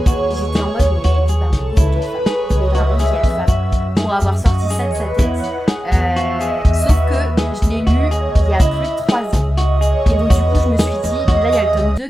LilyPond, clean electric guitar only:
\new Staff \with { instrumentName = "Clean electric guitar" } { \time 7/8 \key e \major \tempo 4 = 123 fis'4 gis'4 fis'8 gis'4 | e'4 gis'4 fis'8 gis'4 | fis'4 gis'4 fis'8 gis'4 | e'4 gis'4 fis'8 gis'4 |
fis'4 gis'4 fis'8 gis'4 | e'4 gis'4 fis'8 gis'4 | fis'4 gis'4 fis'8 gis'4 | }